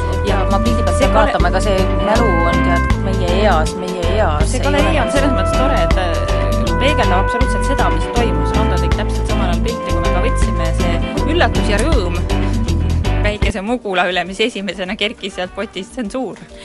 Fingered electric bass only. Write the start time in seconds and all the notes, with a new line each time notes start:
Already playing: E1
0.28 G1
0.66 E1
1.03 G1
1.40 F#1
1.78 G1
2.16 A1
2.53 C2
2.90 A1
3.28 A1
4.03 E1
4.41 G1
4.78 F#1
5.16 E1
5.53 F#1
5.91 E1
6.29 G1
6.66 E1
7.04 G1
7.41 F#1
7.79 G1
8.16 A1
8.54 C2
8.92 A1
9.30 A1
9.90 E1
10.05 G1
10.42 A1
10.80 F#1
11.17 E1
11.55 F#1
11.93 E1
12.30 G1
12.67 E1
13.05 G1
13.43 F#1